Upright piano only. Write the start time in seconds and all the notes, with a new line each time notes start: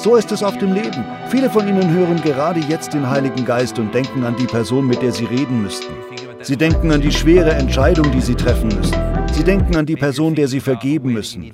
Already playing: E3 E4 G4 D5
3.11 A3 E4
3.16 G4 C5
4.88 B3 F#4
4.94 A4 D5
6.66 E3 E4
6.72 G4 D5
7.33 E3 E4
7.38 G4 E5
8.44 E3 E4
8.49 G4 D5
9.11 E3 E4
9.16 G4 E5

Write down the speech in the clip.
So ist es auf dem Leben. Viele von Ihnen hören gerade jetzt den Heiligen Geist und denken an die Person, mit der Sie reden müssten. Sie denken an die schwere Entscheidung, die Sie treffen müssen. Sie denken an die Person, der Sie vergeben müssen.